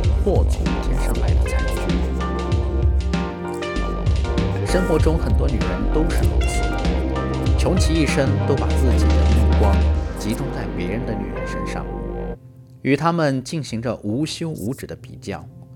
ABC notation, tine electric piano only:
X:1
M:4/4
L:1/16
Q:"Swing 16ths" 1/4=97
K:Gm
V:1 name="Tine electric piano"
z4 [DFGB] z [DFGB] z4 [DFGB] z2 [DFGd]2- | [DFGd]4 [DFGB] z [DFGB] z4 [DFGB] z2 [CEGd]2- | [CEGd]4 [CEGB] z [CEGB] z4 [CEGB] z2 [CEGd]2- | [CEGd]4 [CEGB] z [CEGB] z3 [CEGd]3 [CEGB] [CEGB] z |
z16 |]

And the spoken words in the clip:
祸从天上来的惨剧。生活中很多女人都是如此，穷其一生都把自己的目光集中在别人的女人身上，与她们进行着无休无止的比较，